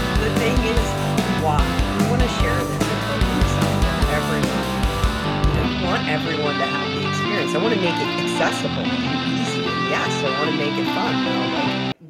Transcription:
Already playing: B1 B2 F#3 B3 G4 B4 D5
0.15 G1 G2 D3 G3, kick, open hi-hat
0.34 G4 B4 D5, snare, open hi-hat
0.56 E2 E3 B3 E4, kick, open hi-hat
0.76 G1 G2 D3 G3 G4 B4 D5, kick, open hi-hat
0.97 open hi-hat
1.17 B1 B2 F#3 B3 G4 B4 E5, snare, open hi-hat
1.38 G1 G2 D3, open hi-hat
1.59 F2 F3 C4 F4 G4 B4 F5, kick, open hi-hat
1.79 G1 G2 D3 G3, kick, open hi-hat
1.98 G1 G2 D3 G4 B4 F5, snare, open hi-hat
2.20 A1 A2 E3 A3, kick, open hi-hat
2.38 G1 G2 D3 G3 G4 B4 D5, kick, open hi-hat
2.60 G1 G2 D3, open hi-hat
2.71 snare
2.79 A1 A2 E3 A3 E4 A4 E5, snare, open hi-hat
3.01 open hi-hat
3.20 B1 B2 F#3 B3 G4 B4 D5, kick, open hi-hat
3.41 G1 G2 D3 G3, kick, open hi-hat
3.61 G4 B4 D5, snare, open hi-hat
3.82 E2 E3 B3 E4, kick, open hi-hat
4.01 D2 D3 A3 D4 A4 D5, kick, open hi-hat
4.23 open hi-hat
4.42 C2 C3 G3 C4 G4 C5, snare, open hi-hat
4.63 open hi-hat
4.83 G1 G2 D3 G3 D4 G4 B4, kick, open hi-hat
5.03 D2 D3 A3 D4, kick, open hi-hat
5.23 G1 G2 D3 G3 D4 G4 A4, high tom
5.44 kick
5.54 floor tom
5.64 G2 D3 G3 B3 C4 D4
5.85 C4
6.04 D3 G3 C4 D4
6.24 G3 C4 D4 A4
6.45 G4
6.65 G3 C4 D4
6.84 G2 D3 G3 C4 D4 A4
7.05 G4
7.24 A#2 F3 A#3 D4 F4
7.65 A#2 F3 A#3 D4 E4
7.85 F3 A#3 D4
8.05 F4
8.24 F3 A#3 D4
8.35 D4
8.44 A#2 F3 A#3 C4 D4
8.65 F2 C3 F3 A3 C4
8.85 F2 C3 F3 A3 B3 C4
9.07 C4
9.25 C3 F3 A3 C4
9.45 F3 A3 C4 A4
9.66 G4
9.85 F3 A3 C4
10.06 F2 C3 F3 A3 C4 A4
10.26 C3 G3 C4 E4 G4
10.46 C3 G3 C4 E4
10.85 C3 G3 C4 D4 E4
11.06 G3 C4 E4
11.26 C4 E4
11.45 G3 C4 E4
11.55 B3 D4
11.66 C3 G3 C4 E4

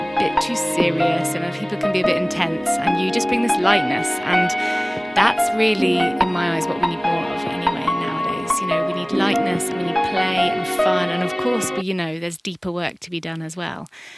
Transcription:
Already playing: C#2 D#3 G#3 C#4 D#4 F4 C5 G#5
0.17 G#5
0.37 A#5
0.80 C#3
1.00 F5
1.83 D#5
2.04 C#2 C#3 G#3 B3 C#4 F4 B4 D#5
2.66 F5
2.85 F#1 A#2 G#3 C#4 D#4 G#5
2.91 F#4 A#4
3.49 G#5
3.64 F5
3.70 F#5
4.33 F#5
4.96 F#1
5.17 G#5
5.38 F5
5.77 C#3 G#3 A#3 C4 C#4
5.83 F4 A#4
5.95 F5
6.00 F#5
6.21 A#1 A#5
6.83 C#2 A#5
7.04 G#5
7.47 A#1
7.67 A#5
7.87 C#6
8.50 C#6
8.71 D#5
9.10 G#3 A#3 C4 D#4 F#4
9.16 F#4 A#4
9.33 F5
9.55 G#1
9.96 G#5
10.16 F#5
10.37 F5
10.79 C4 D#5
11.63 G#1

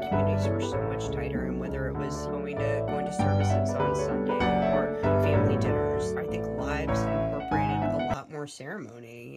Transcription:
0.02 D5 F#5
0.11 G1 G2 B4 E5
0.32 B4 D5
0.43 E3 B3 E4 A4 C#5
0.62 G4 B4
0.72 A1 A2 A4 C#5
1.03 C#2 C#3
1.34 B1 B2
1.65 C#2 C#3
1.94 D2 D3
2.14 A4 D5
2.26 F#3 A3 D4
2.53 A1 A2 D5 E5
2.58 A4
2.76 C#5 E5
2.87 F#3 A3 D4 D5 F#5
3.06 D5 F#5
3.19 G1 G2 D5 G5
3.40 D5 F#5
3.50 G3 B3 D4 C#5 E5
3.69 B4 D5
3.79 D2 D3 G4 B4
3.99 A4 C#5
4.10 G3 B3 D4
4.29 G4 B4
4.40 F#1 F#2 D5 F#5
4.62 C#5 E5
4.73 A3 D4 A4 D5
5.03 G1 G2 G3 B3 G4 B4 E5
5.23 B4 D5
5.33 A1 A2 G3 B3 F#4 A4 C#5
5.53 A4 C#5
5.65 D2 D3 A4 D5
5.95 F#3 A3 F#4
6.28 A1 A2
6.58 C#2 C#3
6.87 A1 A2 C#5
7.07 E5
7.19 E3 A3 C#4
7.40 F#5
7.51 G#1 G#2 G#5
7.69 F#5
7.81 E3 B3 D4 E5
7.99 F#5
8.10 A1 A2

